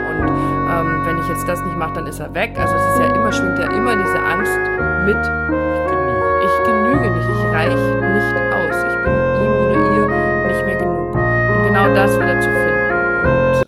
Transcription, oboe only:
Already playing: G#4
0.23 F#4
2.57 C#5
3.30 A#4
3.66 F#4
4.40 G#4
4.77 A#4
5.51 C5
5.87 C#5
6.94 D#5
7.66 C5
8.01 G#4
8.70 A#4
9.05 C5
9.74 C#5
10.08 D#5
11.15 D#5
11.84 C5
12.21 G#4
12.90 A#4
13.25 C5

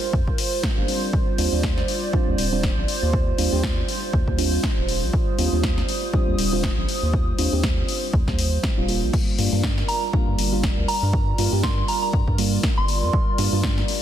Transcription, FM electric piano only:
0.77 G3 A#3 D4 F4
0.88 G3 C4 D4 F4
1.38 G3 C4 D4 F4
1.52 G3 C4 D4 F4
2.13 G3 C4 D4 F4
2.52 G3 C4 D4 F4
3.38 G3 C4 D4 F4
3.52 G3 C4 D4 G4
4.38 G3 C4 D4 F4
5.38 G3 C4 D4 F4
5.53 G3 C4 D4 F4
6.13 G3 C4 D4 F4
6.53 G3 C4 D4 F4
7.38 G3 C4 D4 F4
7.53 G3 C4 D4 G4
8.78 G3 C4 D4 F4
8.88 G3 A#3 D4 F4
9.38 G3 A#3 D4 F4
9.53 G3 A#3 D4 F4
10.13 G3 A#3 D4 F4
10.52 G3 A#3 D4 F4
11.38 G3 A#3 D4 F4
11.52 G3 A#3 D4 G4
12.38 G3 A#3 D4 F4
13.38 G3 A#3 D4 F4
13.53 G3 A#3 D4 F4

